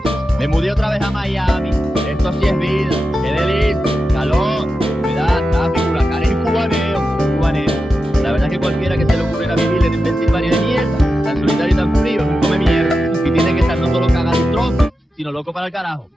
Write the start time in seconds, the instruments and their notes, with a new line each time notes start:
0.05 picked electric bass C2, clean electric guitar D5, snare
0.29 picked electric bass C2, kick, closed hi-hat
0.40 closed hi-hat
0.53 picked electric bass C2, kick, closed hi-hat
0.66 closed hi-hat
0.76 picked electric bass C2, kick, closed hi-hat
0.88 closed hi-hat
1.00 picked electric bass C2, snare
1.12 closed hi-hat
1.24 picked electric bass C2, closed hi-hat
1.36 closed hi-hat
1.47 picked electric bass D2, tonewheel organ D3 F#3 A3 C4 F#4, grand piano D3 C4 F#4 D5, clean electric guitar E5, kick, closed hi-hat
1.72 kick, closed hi-hat
1.83 closed hi-hat
1.95 picked electric bass D2, grand piano C4 F#4 D5, clean electric guitar D5, snare
2.19 picked electric bass D2, kick, closed hi-hat
2.31 snare, closed hi-hat
2.43 picked electric bass D2, grand piano C4 F#4 D5, clean electric guitar C5, kick, closed hi-hat
2.67 picked electric bass D2, closed hi-hat
2.78 closed hi-hat
2.90 picked electric bass D2, grand piano C4 F#4 D5, snare
3.02 closed hi-hat
3.14 picked electric bass C2, clean electric guitar A4, open hi-hat
3.26 closed hi-hat
3.37 picked electric bass D2, grand piano D3 C4 F#4 D5, tonewheel organ E4, clean electric guitar E5, closed hi-hat
3.50 closed hi-hat
3.61 kick, closed hi-hat
3.73 closed hi-hat
3.84 picked electric bass D2, grand piano C4 F#4 D5, clean electric guitar D5, snare
4.09 picked electric bass D2, kick, closed hi-hat
4.21 snare, closed hi-hat
4.33 picked electric bass D2, grand piano C4 F#4 D5, clean electric guitar C5, kick, closed hi-hat
4.46 closed hi-hat
4.56 picked electric bass D2, closed hi-hat
4.69 closed hi-hat
4.80 picked electric bass D2, grand piano C4 F#4 A4, clean electric guitar B4, snare
5.04 picked electric bass D2, clean electric guitar A4, open hi-hat
5.16 closed hi-hat
5.28 picked electric bass E2, grand piano E3 B3 G4 E5, tonewheel organ G3 B3, clean electric guitar B4, kick, closed hi-hat
5.41 closed hi-hat
5.52 kick, closed hi-hat
5.64 closed hi-hat
5.75 picked electric bass E2, grand piano B3 G4 E5, clean electric guitar A4, snare
5.88 closed hi-hat
5.99 picked electric bass E2, clean electric guitar G4, kick, closed hi-hat
6.12 snare, closed hi-hat
6.23 picked electric bass E2, grand piano B3 G4 A4, kick, closed hi-hat
6.36 closed hi-hat
6.47 picked electric bass E2, clean electric guitar A4, closed hi-hat
6.59 closed hi-hat
6.70 picked electric bass E2, grand piano B3 G4 A4, clean electric guitar A4, snare
6.84 closed hi-hat
6.95 picked electric bass C2, clean electric guitar G4, open hi-hat
7.07 closed hi-hat
7.18 picked electric bass D2, grand piano D3 C4 G4 D5, tonewheel organ D3 A3 C4 G4, closed hi-hat
7.43 kick, closed hi-hat
7.55 closed hi-hat
7.66 picked electric bass D2, grand piano C4 G4 D5, snare
7.90 picked electric bass D2, kick, closed hi-hat
8.02 snare, closed hi-hat
8.13 picked electric bass D2, grand piano C4 G4 D5, kick, closed hi-hat
8.27 closed hi-hat
8.38 picked electric bass D2, kick, closed hi-hat
8.50 closed hi-hat
8.61 picked electric bass D2, grand piano C4 G4 D5, snare
8.74 high tom
8.85 picked electric bass G1, mid tom
8.97 floor tom
9.09 picked electric bass A1, grand piano A2 A3 C4 E4 C5, tonewheel organ E3 A3 C4, clean electric guitar E5, kick, crash
9.33 clean electric guitar D5, closed hi-hat
9.45 picked electric bass A1
9.56 picked electric bass A1, grand piano A3 C4 E4 C5, clean electric guitar C5, snare, closed hi-hat
9.81 picked electric bass A1, clean electric guitar C5, kick, closed hi-hat
9.92 snare, closed hi-hat
10.04 grand piano A3 C4 E4 C5, closed hi-hat
10.17 closed hi-hat
10.28 picked electric bass A1, kick, closed hi-hat
10.51 picked electric bass A1, grand piano A3 C4 E4 C5, snare, closed hi-hat
10.76 picked electric bass C2, clean electric guitar A4, open hi-hat
10.99 picked electric bass D2, grand piano D3 A3 D4 G4 D5, tonewheel organ D3 G3, clean electric guitar G4, kick, closed hi-hat
11.24 clean electric guitar A4, closed hi-hat
11.36 picked electric bass D2
11.46 picked electric bass D2, grand piano A3 D4 G4 D5, clean electric guitar A4, snare, closed hi-hat
11.71 picked electric bass D2, kick, closed hi-hat
11.94 grand piano A3 D4 G4 D5, kick, closed hi-hat
12.08 closed hi-hat
12.19 picked electric bass D2, grand piano F#5, closed hi-hat
12.31 grand piano G5
12.41 picked electric bass D2, grand piano A3 D4 G4 D5 B5, snare, closed hi-hat
12.65 picked electric bass E2, tonewheel organ B2 E3, grand piano E3 B3 E4 G4 E5, kick, crash
12.90 clean electric guitar E5, closed hi-hat
13.14 clean electric guitar D5, closed hi-hat
13.26 picked electric bass E2
13.36 picked electric bass E2, grand piano B3 E4 G4 E5, clean electric guitar C5, snare, closed hi-hat
13.61 picked electric bass E2, clean electric guitar C5, kick, closed hi-hat
13.73 snare
13.84 grand piano B2 E4 G4 E5, closed hi-hat
14.09 picked electric bass E2, kick, closed hi-hat
14.31 picked electric bass E2, grand piano B3 E4 G4 E5, clean electric guitar B4, snare, closed hi-hat
14.56 picked electric bass C2, clean electric guitar C5, open hi-hat
14.79 picked electric bass D2, grand piano D3 A3 D4 G4 D5, tonewheel organ D3 G3 A3, clean electric guitar D5, kick, closed hi-hat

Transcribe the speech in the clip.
Me mudé otra vez a Miami. Esto sí es vida. ¡Qué delicia! Calor, humedad, tráfico, huracanes y cubaneo. Mucho cubaneo. La verdad es que cualquiera que se le ocurriera vivir en Pensilvania de mierda, tan solitario y tan frío, es un come mierda. Y tiene que estar no solo cagalistroso, sino loco para el carajo.